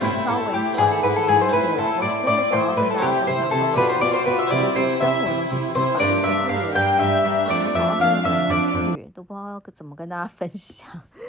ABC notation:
X:1
M:6/8
L:1/16
Q:3/8=80
K:Am
V:1 name="Violin section"
c'2 c'2 c'2 b2 b2 b2 | c'2 c'2 c'2 c'2 c'2 c'2 | c'2 c'2 c'2 g2 g2 g2 | g2 g2 g2 g2 g2 g2 |
[K:Dm] b2 b2 b2 b2 b2 b2 | a2 a2 a2 a2 a2 a2 |]
V:2 name="Mandolin"
E2 A2 G2 ^G A B A G c | B2 A2 d2 d2 c2 B A | G2 c2 A2 B c d c B e | d2 c2 e2 z4 c2 |
[K:Dm] d2 e2 f2 g2 e4 | d2 e2 f2 e2 d2 z2 |]
V:3 name="Violin section"
E2 A2 G2 ^G A B A G c | B2 A2 d2 d2 c2 B A | G2 c2 A2 B c d c B e | d2 c2 e2 z4 c2 |
[K:Dm] d2 e2 f2 g2 e4 | d2 e2 f2 e2 d2 z2 |]
V:4 name="Viola section"
E2 E2 E2 E2 E2 E2 | E2 E2 E2 E2 E2 E2 | E2 E2 E2 F2 F2 F2 | E2 E2 E2 E2 E2 E2 |
[K:Dm] D2 D2 D2 D2 D2 D2 | D2 D2 D2 D2 D2 D2 |]
V:5 name="Harpsichord"
[A,CE]6 [B,DE]6 | [CE]12 | [CE]6 [DFG]6 | [CEG]12 |
[K:Dm] [B,DG]12 | [A,DA]12 |]
V:6 name="Harpsichord" clef=bass
A,,2 A,,2 A,,2 ^G,,2 G,,2 G,,2 | A,,2 A,,2 A,,2 A,,2 A,,2 A,,2 | C,2 C,2 C,2 B,,2 B,,2 B,,2 | C,2 C,2 C,2 C,2 C,2 C,2 |
[K:Dm] G,,2 G,,2 G,,2 G,,2 G,,2 G,,2 | F,,2 F,,2 F,,2 F,,2 F,,2 F,,2 |]
V:7 name="Cello section" clef=bass
A,,2 A,,2 A,,2 ^G,,2 G,,2 G,,2 | A,,2 A,,2 A,,2 A,,2 A,,2 A,,2 | C,2 C,2 C,2 B,,2 B,,2 B,,2 | C,2 C,2 C,2 C,2 C,2 C,2 |
[K:Dm] G,,2 G,,2 G,,2 G,,2 G,,2 G,,2 | F,,2 F,,2 F,,2 F,,2 F,,2 F,,2 |]